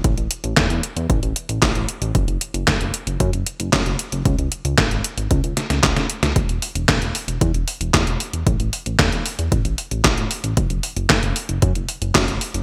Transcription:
<<
  \new Staff \with { instrumentName = "Analog synth bass" } { \clef bass \time 4/4 \key a \lydian \tempo 4 = 114 a,,16 a,,16 r16 a,,16 e,16 e,16 r16 e,16 a,,16 a,,16 r16 a,,16 a,,16 a,,16 r16 a,,16 | fis,,16 fis,,16 r16 fis,,16 fis,,16 fis,,16 r16 fis,,16 fis,16 fis,,16 r16 fis,,16 fis,16 fis,,16 r16 fis,,16 | cis,16 cis,16 r16 cis,16 gis,,16 gis,,16 r16 gis,,16 cis,16 cis,16 r16 cis,16 cis,16 cis,16 r16 cis,16 | e,,16 e,,16 r16 e,,16 e,,16 e,,16 r16 e,,16 e,16 e,,16 r16 e,,16 e,16 e,,16 r16 e,,16 |
a,,16 a,,16 r16 a,,16 e,16 e,16 r16 e,16 a,,16 a,,16 r16 a,,16 a,,16 a,,16 r16 a,,16 | fis,,16 fis,,16 r16 fis,,16 fis,,16 fis,,16 r16 fis,,16 fis,16 fis,,16 r16 fis,,16 fis,16 fis,,16 r16 fis,,16 | }
  \new DrumStaff \with { instrumentName = "Drums" } \drummode { \time 4/4 <hh bd>16 hh16 hh16 hh16 <hc hh bd sn>16 hh16 hh16 hh16 <hh bd>16 hh16 hh16 hh16 <hc hh bd sn>16 hh16 hh16 hh16 | <hh bd>16 hh16 hh16 hh16 <hc hh bd sn>16 hh16 hh16 hh16 <hh bd>16 hh16 hh16 hh16 <hc hh bd sn>16 hh16 hh16 hh16 | <hh bd>16 hh16 hh16 hh16 <hc hh bd sn>16 hh16 hh16 hh16 <hh bd>16 hh16 <hh sn>16 <hh sn>16 <hc hh bd sn>16 <hh sn>16 hh16 <hh sn>16 | <hh bd>16 hh16 hho16 hh16 <hc hh bd sn>16 hh16 hho16 hh16 <hh bd>16 hh16 hho16 hh16 <hc hh bd sn>16 hh16 hho16 hh16 |
<hh bd>16 hh16 hho16 hh16 <hc hh bd sn>16 hh16 hho16 hh16 <hh bd>16 hh16 hho16 hh16 <hc hh bd sn>16 hh16 hho16 hh16 | <hh bd>16 hh16 hho16 hh16 <hc hh bd sn>16 hh16 hho16 hh16 <hh bd>16 hh16 hho16 hh16 <hc hh bd sn>16 hh16 hho16 hh16 | }
>>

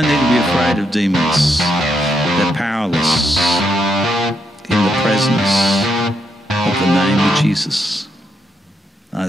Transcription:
\new Staff \with { instrumentName = "Distorted electric guitar" } { \clef bass \time 4/4 \key d \minor \tempo 4 = 134 d,4 f,8 r4 ees,8 d,8 f,8 | d,4 f,8 r4 ees,8 d,8 f,8 | g,4 bes,8 r4 gis,8 c4 | g,4 bes,8 r4 gis,8 c4 |
<d, a, d>8 r2. r8 | }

